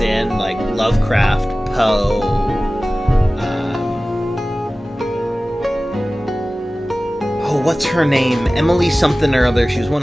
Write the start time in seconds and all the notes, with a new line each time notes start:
Already playing: F#2 F#3 A#3 C#4 F4 G#4 A#4 C#5 F5
0.30 F#4
0.57 F#3 G#3 A#3 C#4 D#4 F#4 A#4
0.89 G#2 F#3 A#3
0.93 C#4
1.23 F#4
1.89 A#4
2.10 A#4
2.16 G#2 F#3 A#3 C#4
2.22 G#4
2.47 G#3 C#4 D#4 F#4 A#4
2.83 F#4
3.09 F#3 G#3 A#3 C#4 D#4 F#4 A#4
3.40 A#2 F3 G#3 A#3 C#4 F4 G#4
3.44 C#4
3.75 F4
4.38 G#4
4.65 A#2 F3 G#3 C#4
4.97 A#3 C#4 F4 G#4 A#4
5.60 F3 G#3 A#3 C#4 F4 A#4
5.65 C#5
5.92 G#2 F#3 B3 C#4 D#4 F#4 G#4
6.28 F#4
6.90 A#4
7.20 G#2 F#3 B3 C#4 G#4
7.50 G#2 B3 D#4 F#4 G#4
7.84 B4, snare
8.13 G#2 F#3 B3 C#4 D#4 F#4 G#4 B4, snare
8.31 snare
8.44 F#1 F#2 A#3 C#4 F4 F#4, kick, closed hi-hat
8.49 C#4 A#4
8.53 G#4
8.77 F#1 G#4, closed hi-hat
8.94 kick
9.09 G#1, snare, closed hi-hat
9.41 F#1 F#4, kick, closed hi-hat
9.57 kick
9.74 A#3 C#4, closed hi-hat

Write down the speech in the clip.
in like Lovecraft, Poe. Um, oh, what's her name? Emily something or other. She was one